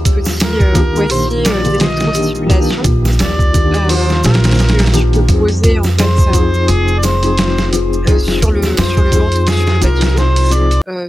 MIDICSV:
0, 0, Header, 1, 6, 480
1, 0, Start_track
1, 0, Tempo, 697674
1, 1718, Time_signature, 4, 2, 24, 8
1, 7442, End_track
2, 0, Start_track
2, 0, Title_t, "Harmonica"
2, 0, Program_c, 0, 22
2, 285, Note_on_c, 0, 70, 81
2, 734, Note_off_c, 0, 70, 0
2, 766, Note_on_c, 0, 72, 98
2, 872, Note_off_c, 0, 72, 0
2, 1003, Note_on_c, 0, 70, 66
2, 1003, Note_on_c, 0, 74, 95
2, 1053, Note_off_c, 0, 70, 0
2, 1224, Note_off_c, 0, 74, 0
2, 1245, Note_on_c, 0, 68, 67
2, 1245, Note_on_c, 0, 72, 67
2, 1245, Note_on_c, 0, 75, 95
2, 1287, Note_off_c, 0, 72, 0
2, 1291, Note_off_c, 0, 68, 0
2, 1591, Note_off_c, 0, 75, 0
2, 2206, Note_on_c, 0, 74, 101
2, 2685, Note_on_c, 0, 72, 100
2, 2696, Note_off_c, 0, 74, 0
2, 2922, Note_off_c, 0, 72, 0
2, 2925, Note_on_c, 0, 70, 80
2, 3374, Note_off_c, 0, 70, 0
2, 4129, Note_on_c, 0, 72, 101
2, 4607, Note_on_c, 0, 68, 104
2, 4618, Note_off_c, 0, 72, 0
2, 4806, Note_on_c, 0, 74, 72
2, 4816, Note_off_c, 0, 68, 0
2, 4849, Note_on_c, 0, 72, 102
2, 4859, Note_off_c, 0, 74, 0
2, 5323, Note_off_c, 0, 72, 0
2, 6050, Note_on_c, 0, 72, 94
2, 6527, Note_on_c, 0, 68, 93
2, 6537, Note_off_c, 0, 72, 0
2, 6762, Note_off_c, 0, 68, 0
2, 6766, Note_on_c, 0, 70, 80
2, 6985, Note_off_c, 0, 70, 0
2, 7009, Note_on_c, 0, 72, 87
2, 7246, Note_on_c, 0, 74, 105
2, 7256, Note_off_c, 0, 72, 0
2, 7442, Note_off_c, 0, 74, 0
2, 7442, End_track
3, 0, Start_track
3, 0, Title_t, "Synth bell"
3, 0, Program_c, 1, 98
3, 0, Control_c, 1, 64, 127
3, 0, Note_on_c, 1, 65, 99
3, 39, Note_on_c, 1, 67, 74
3, 268, Note_off_c, 1, 67, 0
3, 280, Note_off_c, 1, 65, 0
3, 280, Note_on_c, 1, 65, 78
3, 509, Note_off_c, 1, 65, 0
3, 518, Note_on_c, 1, 65, 98
3, 748, Note_off_c, 1, 65, 0
3, 760, Note_on_c, 1, 67, 83
3, 988, Note_off_c, 1, 67, 0
3, 1000, Note_on_c, 1, 65, 77
3, 1228, Note_off_c, 1, 65, 0
3, 1238, Note_on_c, 1, 65, 91
3, 1468, Note_off_c, 1, 65, 0
3, 1478, Note_on_c, 1, 67, 71
3, 1707, Note_off_c, 1, 67, 0
3, 1719, Note_on_c, 1, 65, 83
3, 1948, Note_off_c, 1, 65, 0
3, 1958, Note_on_c, 1, 65, 97
3, 2188, Note_off_c, 1, 65, 0
3, 2199, Note_on_c, 1, 67, 79
3, 2428, Note_off_c, 1, 67, 0
3, 2440, Note_on_c, 1, 65, 74
3, 2668, Note_off_c, 1, 65, 0
3, 2679, Note_on_c, 1, 65, 94
3, 2908, Note_off_c, 1, 65, 0
3, 2919, Note_on_c, 1, 67, 75
3, 3148, Note_off_c, 1, 67, 0
3, 3160, Note_on_c, 1, 65, 81
3, 3388, Note_off_c, 1, 65, 0
3, 3398, Note_on_c, 1, 65, 104
3, 3627, Note_off_c, 1, 65, 0
3, 3638, Note_on_c, 1, 65, 82
3, 3648, Control_c, 1, 64, 0
3, 3775, Control_c, 1, 64, 127
3, 3868, Note_off_c, 1, 65, 0
3, 3877, Note_on_c, 1, 65, 96
3, 4107, Note_off_c, 1, 65, 0
3, 4117, Note_on_c, 1, 68, 83
3, 4347, Note_off_c, 1, 68, 0
3, 4358, Note_on_c, 1, 65, 76
3, 4588, Note_off_c, 1, 65, 0
3, 4598, Note_on_c, 1, 65, 101
3, 4828, Note_off_c, 1, 65, 0
3, 4838, Note_on_c, 1, 68, 79
3, 5068, Note_off_c, 1, 68, 0
3, 5079, Note_on_c, 1, 65, 77
3, 5308, Note_off_c, 1, 65, 0
3, 5317, Note_on_c, 1, 65, 97
3, 5547, Note_off_c, 1, 65, 0
3, 5557, Note_on_c, 1, 68, 86
3, 5787, Note_off_c, 1, 68, 0
3, 5797, Note_on_c, 1, 65, 77
3, 6027, Note_off_c, 1, 65, 0
3, 6038, Note_on_c, 1, 65, 99
3, 6267, Note_off_c, 1, 65, 0
3, 6277, Note_on_c, 1, 68, 71
3, 6507, Note_off_c, 1, 68, 0
3, 6516, Note_on_c, 1, 65, 83
3, 6747, Note_off_c, 1, 65, 0
3, 6758, Note_on_c, 1, 65, 104
3, 6987, Note_off_c, 1, 65, 0
3, 6997, Note_on_c, 1, 68, 80
3, 7227, Note_off_c, 1, 68, 0
3, 7238, Note_on_c, 1, 65, 73
3, 7442, Note_off_c, 1, 65, 0
3, 7442, End_track
4, 0, Start_track
4, 0, Title_t, "Felt piano"
4, 0, Program_c, 2, 0
4, 497, Note_on_c, 2, 51, 95
4, 512, Note_on_c, 2, 58, 92
4, 527, Note_on_c, 2, 62, 89
4, 541, Note_on_c, 2, 67, 103
4, 1090, Note_off_c, 2, 51, 0
4, 1098, Note_off_c, 2, 58, 0
4, 1105, Note_off_c, 2, 62, 0
4, 1112, Note_off_c, 2, 67, 0
4, 1123, Note_on_c, 2, 51, 91
4, 1130, Note_on_c, 2, 58, 82
4, 1138, Note_on_c, 2, 50, 83
4, 1146, Note_on_c, 2, 67, 99
4, 1447, Note_off_c, 2, 51, 0
4, 1451, Note_off_c, 2, 58, 0
4, 1455, Note_off_c, 2, 50, 0
4, 1459, Note_off_c, 2, 67, 0
4, 1464, Note_on_c, 2, 51, 76
4, 1471, Note_on_c, 2, 58, 73
4, 1479, Note_on_c, 2, 62, 73
4, 1488, Note_on_c, 2, 67, 86
4, 1685, Note_off_c, 2, 51, 0
4, 1690, Note_off_c, 2, 58, 0
4, 1693, Note_off_c, 2, 62, 0
4, 1696, Note_on_c, 2, 51, 94
4, 1698, Note_off_c, 2, 67, 0
4, 1711, Note_on_c, 2, 58, 93
4, 1725, Note_on_c, 2, 62, 91
4, 1741, Note_on_c, 2, 67, 109
4, 2402, Note_off_c, 2, 51, 0
4, 2409, Note_off_c, 2, 58, 0
4, 2417, Note_off_c, 2, 62, 0
4, 2424, Note_off_c, 2, 67, 0
4, 2428, Note_on_c, 2, 51, 81
4, 2434, Note_on_c, 2, 58, 71
4, 2442, Note_on_c, 2, 62, 72
4, 2450, Note_on_c, 2, 67, 87
4, 2892, Note_off_c, 2, 51, 0
4, 2895, Note_off_c, 2, 58, 0
4, 2899, Note_off_c, 2, 62, 0
4, 2903, Note_off_c, 2, 67, 0
4, 3044, Note_on_c, 2, 51, 72
4, 3053, Note_on_c, 2, 58, 70
4, 3061, Note_on_c, 2, 62, 69
4, 3066, Note_on_c, 2, 72, 83
4, 3368, Note_off_c, 2, 51, 0
4, 3372, Note_off_c, 2, 58, 0
4, 3377, Note_off_c, 2, 62, 0
4, 3379, Note_off_c, 2, 72, 0
4, 3387, Note_on_c, 2, 51, 101
4, 3394, Note_on_c, 2, 58, 89
4, 3403, Note_on_c, 2, 62, 95
4, 3410, Note_on_c, 2, 67, 116
4, 3608, Note_off_c, 2, 51, 0
4, 3611, Note_off_c, 2, 58, 0
4, 3615, Note_off_c, 2, 62, 0
4, 3619, Note_off_c, 2, 67, 0
4, 3628, Note_on_c, 2, 53, 83
4, 3636, Note_on_c, 2, 60, 80
4, 3644, Note_on_c, 2, 63, 77
4, 3652, Note_on_c, 2, 68, 95
4, 3760, Note_off_c, 2, 53, 0
4, 3764, Note_off_c, 2, 60, 0
4, 3768, Note_off_c, 2, 63, 0
4, 3772, Note_off_c, 2, 68, 0
4, 4333, Note_on_c, 2, 53, 95
4, 4347, Note_on_c, 2, 60, 86
4, 4363, Note_on_c, 2, 63, 90
4, 4378, Note_on_c, 2, 68, 107
4, 4929, Note_off_c, 2, 53, 0
4, 4935, Note_off_c, 2, 60, 0
4, 4944, Note_off_c, 2, 63, 0
4, 4951, Note_off_c, 2, 68, 0
4, 4962, Note_on_c, 2, 53, 85
4, 4968, Note_on_c, 2, 60, 81
4, 4975, Note_on_c, 2, 63, 85
4, 4983, Note_on_c, 2, 68, 102
4, 5287, Note_off_c, 2, 53, 0
4, 5290, Note_off_c, 2, 60, 0
4, 5294, Note_off_c, 2, 63, 0
4, 5297, Note_off_c, 2, 68, 0
4, 5305, Note_on_c, 2, 53, 77
4, 5315, Note_on_c, 2, 60, 69
4, 5323, Note_on_c, 2, 63, 66
4, 5330, Note_on_c, 2, 68, 84
4, 5523, Note_off_c, 2, 53, 0
4, 5531, Note_off_c, 2, 60, 0
4, 5534, Note_on_c, 2, 53, 99
4, 5535, Note_off_c, 2, 63, 0
4, 5539, Note_off_c, 2, 68, 0
4, 5549, Note_on_c, 2, 60, 85
4, 5564, Note_on_c, 2, 63, 93
4, 5577, Note_on_c, 2, 68, 111
4, 6241, Note_off_c, 2, 53, 0
4, 6248, Note_off_c, 2, 60, 0
4, 6256, Note_off_c, 2, 63, 0
4, 6263, Note_off_c, 2, 68, 0
4, 6263, Note_on_c, 2, 53, 80
4, 6271, Note_on_c, 2, 60, 68
4, 6278, Note_on_c, 2, 63, 73
4, 6287, Note_on_c, 2, 68, 87
4, 6729, Note_off_c, 2, 53, 0
4, 6733, Note_off_c, 2, 60, 0
4, 6737, Note_off_c, 2, 63, 0
4, 6742, Note_off_c, 2, 68, 0
4, 6744, Note_on_c, 2, 53, 82
4, 6752, Note_on_c, 2, 60, 70
4, 6759, Note_on_c, 2, 63, 77
4, 6767, Note_on_c, 2, 68, 84
4, 7206, Note_off_c, 2, 53, 0
4, 7210, Note_off_c, 2, 60, 0
4, 7213, Note_off_c, 2, 63, 0
4, 7217, Note_off_c, 2, 68, 0
4, 7223, Note_on_c, 2, 53, 99
4, 7229, Note_on_c, 2, 60, 85
4, 7238, Note_on_c, 2, 63, 86
4, 7246, Note_on_c, 2, 68, 105
4, 7442, Note_off_c, 2, 53, 0
4, 7442, Note_off_c, 2, 60, 0
4, 7442, Note_off_c, 2, 63, 0
4, 7442, Note_off_c, 2, 68, 0
4, 7442, End_track
5, 0, Start_track
5, 0, Title_t, "Upright bass"
5, 0, Program_c, 3, 32
5, 0, Note_on_c, 3, 39, 99
5, 760, Note_off_c, 3, 39, 0
5, 760, Note_on_c, 3, 34, 88
5, 1939, Note_off_c, 3, 34, 0
5, 1958, Note_on_c, 3, 34, 98
5, 2173, Note_off_c, 3, 34, 0
5, 2200, Note_on_c, 3, 39, 85
5, 2899, Note_off_c, 3, 39, 0
5, 2918, Note_on_c, 3, 34, 91
5, 3618, Note_off_c, 3, 34, 0
5, 3637, Note_on_c, 3, 41, 98
5, 4602, Note_on_c, 3, 29, 87
5, 4612, Note_off_c, 3, 41, 0
5, 5780, Note_off_c, 3, 29, 0
5, 5796, Note_on_c, 3, 39, 98
5, 6012, Note_off_c, 3, 39, 0
5, 6041, Note_on_c, 3, 41, 89
5, 6739, Note_off_c, 3, 41, 0
5, 6760, Note_on_c, 3, 36, 97
5, 7442, Note_off_c, 3, 36, 0
5, 7442, End_track
6, 0, Start_track
6, 0, Title_t, "Drums"
6, 36, Note_on_c, 9, 42, 68
6, 37, Note_on_c, 9, 36, 94
6, 40, Note_on_c, 9, 82, 94
6, 105, Note_off_c, 9, 42, 0
6, 106, Note_off_c, 9, 36, 0
6, 109, Note_off_c, 9, 82, 0
6, 175, Note_on_c, 9, 81, 66
6, 175, Note_on_c, 9, 82, 46
6, 181, Note_on_c, 9, 38, 40
6, 243, Note_off_c, 9, 81, 0
6, 244, Note_off_c, 9, 82, 0
6, 250, Note_off_c, 9, 38, 0
6, 275, Note_on_c, 9, 81, 63
6, 276, Note_on_c, 9, 82, 62
6, 277, Note_on_c, 9, 42, 89
6, 285, Note_on_c, 9, 38, 117
6, 344, Note_off_c, 9, 81, 0
6, 345, Note_off_c, 9, 82, 0
6, 346, Note_off_c, 9, 42, 0
6, 353, Note_off_c, 9, 38, 0
6, 413, Note_on_c, 9, 36, 104
6, 414, Note_on_c, 9, 82, 37
6, 482, Note_off_c, 9, 36, 0
6, 483, Note_off_c, 9, 82, 0
6, 516, Note_on_c, 9, 42, 70
6, 517, Note_on_c, 9, 36, 98
6, 518, Note_on_c, 9, 82, 91
6, 585, Note_off_c, 9, 42, 0
6, 586, Note_off_c, 9, 36, 0
6, 587, Note_off_c, 9, 82, 0
6, 660, Note_on_c, 9, 82, 44
6, 729, Note_off_c, 9, 82, 0
6, 755, Note_on_c, 9, 42, 91
6, 763, Note_on_c, 9, 82, 51
6, 824, Note_off_c, 9, 42, 0
6, 832, Note_off_c, 9, 82, 0
6, 897, Note_on_c, 9, 82, 37
6, 966, Note_off_c, 9, 82, 0
6, 996, Note_on_c, 9, 42, 78
6, 1001, Note_on_c, 9, 82, 92
6, 1002, Note_on_c, 9, 81, 71
6, 1004, Note_on_c, 9, 38, 108
6, 1065, Note_off_c, 9, 42, 0
6, 1070, Note_off_c, 9, 82, 0
6, 1071, Note_off_c, 9, 81, 0
6, 1073, Note_off_c, 9, 38, 0
6, 1132, Note_on_c, 9, 82, 46
6, 1134, Note_on_c, 9, 42, 45
6, 1201, Note_off_c, 9, 82, 0
6, 1203, Note_off_c, 9, 42, 0
6, 1238, Note_on_c, 9, 42, 78
6, 1245, Note_on_c, 9, 38, 99
6, 1246, Note_on_c, 9, 82, 54
6, 1307, Note_off_c, 9, 42, 0
6, 1314, Note_off_c, 9, 38, 0
6, 1315, Note_off_c, 9, 82, 0
6, 1376, Note_on_c, 9, 82, 41
6, 1381, Note_on_c, 9, 38, 47
6, 1445, Note_off_c, 9, 82, 0
6, 1449, Note_off_c, 9, 38, 0
6, 1478, Note_on_c, 9, 42, 69
6, 1479, Note_on_c, 9, 82, 89
6, 1547, Note_off_c, 9, 42, 0
6, 1548, Note_off_c, 9, 82, 0
6, 1617, Note_on_c, 9, 82, 39
6, 1685, Note_off_c, 9, 82, 0
6, 1718, Note_on_c, 9, 36, 111
6, 1718, Note_on_c, 9, 42, 84
6, 1725, Note_on_c, 9, 82, 56
6, 1786, Note_off_c, 9, 36, 0
6, 1787, Note_off_c, 9, 42, 0
6, 1793, Note_off_c, 9, 82, 0
6, 1861, Note_on_c, 9, 38, 49
6, 1930, Note_off_c, 9, 38, 0
6, 1956, Note_on_c, 9, 42, 75
6, 1957, Note_on_c, 9, 36, 98
6, 1959, Note_on_c, 9, 82, 103
6, 2025, Note_off_c, 9, 42, 0
6, 2026, Note_off_c, 9, 36, 0
6, 2028, Note_off_c, 9, 82, 0
6, 2099, Note_on_c, 9, 81, 70
6, 2099, Note_on_c, 9, 82, 44
6, 2101, Note_on_c, 9, 38, 42
6, 2168, Note_off_c, 9, 81, 0
6, 2168, Note_off_c, 9, 82, 0
6, 2169, Note_off_c, 9, 38, 0
6, 2196, Note_on_c, 9, 42, 93
6, 2202, Note_on_c, 9, 81, 59
6, 2203, Note_on_c, 9, 38, 120
6, 2204, Note_on_c, 9, 82, 54
6, 2264, Note_off_c, 9, 42, 0
6, 2270, Note_off_c, 9, 81, 0
6, 2272, Note_off_c, 9, 38, 0
6, 2273, Note_off_c, 9, 82, 0
6, 2333, Note_on_c, 9, 36, 98
6, 2339, Note_on_c, 9, 82, 37
6, 2401, Note_off_c, 9, 36, 0
6, 2408, Note_off_c, 9, 82, 0
6, 2437, Note_on_c, 9, 36, 94
6, 2437, Note_on_c, 9, 42, 73
6, 2440, Note_on_c, 9, 82, 93
6, 2506, Note_off_c, 9, 36, 0
6, 2506, Note_off_c, 9, 42, 0
6, 2509, Note_off_c, 9, 82, 0
6, 2574, Note_on_c, 9, 42, 43
6, 2575, Note_on_c, 9, 82, 41
6, 2643, Note_off_c, 9, 42, 0
6, 2643, Note_off_c, 9, 82, 0
6, 2679, Note_on_c, 9, 46, 82
6, 2683, Note_on_c, 9, 82, 51
6, 2747, Note_off_c, 9, 46, 0
6, 2752, Note_off_c, 9, 82, 0
6, 2816, Note_on_c, 9, 82, 34
6, 2822, Note_on_c, 9, 38, 42
6, 2885, Note_off_c, 9, 82, 0
6, 2891, Note_off_c, 9, 38, 0
6, 2914, Note_on_c, 9, 82, 87
6, 2920, Note_on_c, 9, 42, 69
6, 2928, Note_on_c, 9, 38, 93
6, 2983, Note_off_c, 9, 82, 0
6, 2986, Note_off_c, 9, 42, 0
6, 2986, Note_on_c, 9, 42, 68
6, 2993, Note_off_c, 9, 38, 0
6, 2993, Note_on_c, 9, 38, 90
6, 3054, Note_off_c, 9, 42, 0
6, 3054, Note_on_c, 9, 42, 64
6, 3055, Note_on_c, 9, 82, 44
6, 3062, Note_off_c, 9, 38, 0
6, 3062, Note_on_c, 9, 38, 92
6, 3105, Note_off_c, 9, 42, 0
6, 3105, Note_on_c, 9, 42, 66
6, 3113, Note_off_c, 9, 38, 0
6, 3113, Note_on_c, 9, 38, 87
6, 3123, Note_off_c, 9, 82, 0
6, 3157, Note_off_c, 9, 42, 0
6, 3157, Note_on_c, 9, 42, 65
6, 3164, Note_on_c, 9, 82, 49
6, 3165, Note_off_c, 9, 38, 0
6, 3165, Note_on_c, 9, 38, 87
6, 3224, Note_off_c, 9, 42, 0
6, 3224, Note_on_c, 9, 42, 64
6, 3232, Note_off_c, 9, 38, 0
6, 3232, Note_on_c, 9, 38, 86
6, 3233, Note_off_c, 9, 82, 0
6, 3293, Note_off_c, 9, 42, 0
6, 3294, Note_on_c, 9, 42, 72
6, 3300, Note_off_c, 9, 38, 0
6, 3302, Note_on_c, 9, 38, 92
6, 3302, Note_on_c, 9, 82, 37
6, 3345, Note_off_c, 9, 42, 0
6, 3345, Note_on_c, 9, 42, 72
6, 3353, Note_off_c, 9, 38, 0
6, 3353, Note_on_c, 9, 38, 88
6, 3370, Note_off_c, 9, 82, 0
6, 3396, Note_off_c, 9, 42, 0
6, 3396, Note_on_c, 9, 42, 68
6, 3399, Note_on_c, 9, 82, 92
6, 3422, Note_off_c, 9, 38, 0
6, 3465, Note_off_c, 9, 42, 0
6, 3467, Note_off_c, 9, 82, 0
6, 3531, Note_on_c, 9, 42, 44
6, 3541, Note_on_c, 9, 82, 39
6, 3599, Note_off_c, 9, 42, 0
6, 3610, Note_off_c, 9, 82, 0
6, 3636, Note_on_c, 9, 42, 90
6, 3637, Note_on_c, 9, 36, 111
6, 3641, Note_on_c, 9, 82, 53
6, 3705, Note_off_c, 9, 36, 0
6, 3705, Note_off_c, 9, 42, 0
6, 3710, Note_off_c, 9, 82, 0
6, 3773, Note_on_c, 9, 42, 43
6, 3842, Note_off_c, 9, 42, 0
6, 3878, Note_on_c, 9, 36, 104
6, 3878, Note_on_c, 9, 42, 71
6, 3878, Note_on_c, 9, 82, 86
6, 3946, Note_off_c, 9, 36, 0
6, 3947, Note_off_c, 9, 42, 0
6, 3947, Note_off_c, 9, 82, 0
6, 4013, Note_on_c, 9, 81, 63
6, 4016, Note_on_c, 9, 82, 46
6, 4022, Note_on_c, 9, 38, 40
6, 4082, Note_off_c, 9, 81, 0
6, 4085, Note_off_c, 9, 82, 0
6, 4090, Note_off_c, 9, 38, 0
6, 4118, Note_on_c, 9, 42, 89
6, 4122, Note_on_c, 9, 81, 62
6, 4123, Note_on_c, 9, 82, 60
6, 4125, Note_on_c, 9, 38, 121
6, 4186, Note_off_c, 9, 42, 0
6, 4191, Note_off_c, 9, 81, 0
6, 4192, Note_off_c, 9, 82, 0
6, 4194, Note_off_c, 9, 38, 0
6, 4253, Note_on_c, 9, 36, 105
6, 4258, Note_on_c, 9, 82, 38
6, 4321, Note_off_c, 9, 36, 0
6, 4327, Note_off_c, 9, 82, 0
6, 4357, Note_on_c, 9, 36, 100
6, 4357, Note_on_c, 9, 42, 72
6, 4364, Note_on_c, 9, 82, 91
6, 4426, Note_off_c, 9, 36, 0
6, 4426, Note_off_c, 9, 42, 0
6, 4433, Note_off_c, 9, 82, 0
6, 4499, Note_on_c, 9, 82, 38
6, 4568, Note_off_c, 9, 82, 0
6, 4598, Note_on_c, 9, 42, 91
6, 4600, Note_on_c, 9, 82, 60
6, 4666, Note_off_c, 9, 42, 0
6, 4668, Note_off_c, 9, 82, 0
6, 4732, Note_on_c, 9, 82, 38
6, 4801, Note_off_c, 9, 82, 0
6, 4837, Note_on_c, 9, 82, 97
6, 4839, Note_on_c, 9, 42, 68
6, 4842, Note_on_c, 9, 81, 68
6, 4846, Note_on_c, 9, 38, 45
6, 4906, Note_off_c, 9, 82, 0
6, 4907, Note_off_c, 9, 42, 0
6, 4911, Note_off_c, 9, 81, 0
6, 4915, Note_off_c, 9, 38, 0
6, 4972, Note_on_c, 9, 42, 44
6, 4977, Note_on_c, 9, 82, 39
6, 5041, Note_off_c, 9, 42, 0
6, 5046, Note_off_c, 9, 82, 0
6, 5074, Note_on_c, 9, 42, 84
6, 5082, Note_on_c, 9, 38, 112
6, 5084, Note_on_c, 9, 82, 50
6, 5143, Note_off_c, 9, 42, 0
6, 5151, Note_off_c, 9, 38, 0
6, 5153, Note_off_c, 9, 82, 0
6, 5215, Note_on_c, 9, 82, 36
6, 5219, Note_on_c, 9, 38, 48
6, 5284, Note_off_c, 9, 82, 0
6, 5287, Note_off_c, 9, 38, 0
6, 5316, Note_on_c, 9, 42, 69
6, 5324, Note_on_c, 9, 82, 85
6, 5385, Note_off_c, 9, 42, 0
6, 5393, Note_off_c, 9, 82, 0
6, 5459, Note_on_c, 9, 82, 39
6, 5528, Note_off_c, 9, 82, 0
6, 5554, Note_on_c, 9, 42, 83
6, 5556, Note_on_c, 9, 36, 113
6, 5557, Note_on_c, 9, 82, 54
6, 5623, Note_off_c, 9, 42, 0
6, 5624, Note_off_c, 9, 36, 0
6, 5626, Note_off_c, 9, 82, 0
6, 5696, Note_on_c, 9, 38, 48
6, 5765, Note_off_c, 9, 38, 0
6, 5796, Note_on_c, 9, 36, 97
6, 5796, Note_on_c, 9, 42, 73
6, 5798, Note_on_c, 9, 82, 93
6, 5864, Note_off_c, 9, 36, 0
6, 5864, Note_off_c, 9, 42, 0
6, 5867, Note_off_c, 9, 82, 0
6, 5933, Note_on_c, 9, 81, 63
6, 5935, Note_on_c, 9, 82, 39
6, 5940, Note_on_c, 9, 38, 41
6, 6002, Note_off_c, 9, 81, 0
6, 6004, Note_off_c, 9, 82, 0
6, 6009, Note_off_c, 9, 38, 0
6, 6036, Note_on_c, 9, 42, 94
6, 6036, Note_on_c, 9, 81, 61
6, 6042, Note_on_c, 9, 82, 48
6, 6044, Note_on_c, 9, 38, 118
6, 6105, Note_off_c, 9, 42, 0
6, 6105, Note_off_c, 9, 81, 0
6, 6111, Note_off_c, 9, 82, 0
6, 6113, Note_off_c, 9, 38, 0
6, 6171, Note_on_c, 9, 36, 96
6, 6172, Note_on_c, 9, 82, 38
6, 6240, Note_off_c, 9, 36, 0
6, 6241, Note_off_c, 9, 82, 0
6, 6274, Note_on_c, 9, 42, 71
6, 6275, Note_on_c, 9, 36, 96
6, 6280, Note_on_c, 9, 82, 81
6, 6343, Note_off_c, 9, 42, 0
6, 6344, Note_off_c, 9, 36, 0
6, 6349, Note_off_c, 9, 82, 0
6, 6410, Note_on_c, 9, 42, 44
6, 6411, Note_on_c, 9, 82, 39
6, 6479, Note_off_c, 9, 42, 0
6, 6480, Note_off_c, 9, 82, 0
6, 6513, Note_on_c, 9, 42, 77
6, 6521, Note_on_c, 9, 38, 105
6, 6521, Note_on_c, 9, 82, 54
6, 6582, Note_off_c, 9, 42, 0
6, 6589, Note_off_c, 9, 38, 0
6, 6590, Note_off_c, 9, 82, 0
6, 6650, Note_on_c, 9, 82, 38
6, 6656, Note_on_c, 9, 38, 53
6, 6719, Note_off_c, 9, 82, 0
6, 6725, Note_off_c, 9, 38, 0
6, 6753, Note_on_c, 9, 42, 65
6, 6758, Note_on_c, 9, 82, 93
6, 6822, Note_off_c, 9, 42, 0
6, 6827, Note_off_c, 9, 82, 0
6, 6887, Note_on_c, 9, 42, 76
6, 6895, Note_on_c, 9, 38, 98
6, 6903, Note_on_c, 9, 82, 37
6, 6956, Note_off_c, 9, 42, 0
6, 6964, Note_off_c, 9, 38, 0
6, 6972, Note_off_c, 9, 82, 0
6, 6999, Note_on_c, 9, 82, 49
6, 7000, Note_on_c, 9, 38, 46
6, 7067, Note_off_c, 9, 82, 0
6, 7068, Note_off_c, 9, 38, 0
6, 7130, Note_on_c, 9, 42, 69
6, 7131, Note_on_c, 9, 82, 33
6, 7199, Note_off_c, 9, 42, 0
6, 7199, Note_off_c, 9, 82, 0
6, 7234, Note_on_c, 9, 42, 71
6, 7238, Note_on_c, 9, 82, 85
6, 7303, Note_off_c, 9, 42, 0
6, 7307, Note_off_c, 9, 82, 0
6, 7369, Note_on_c, 9, 42, 42
6, 7374, Note_on_c, 9, 82, 43
6, 7438, Note_off_c, 9, 42, 0
6, 7442, Note_off_c, 9, 82, 0
6, 7442, End_track
0, 0, End_of_file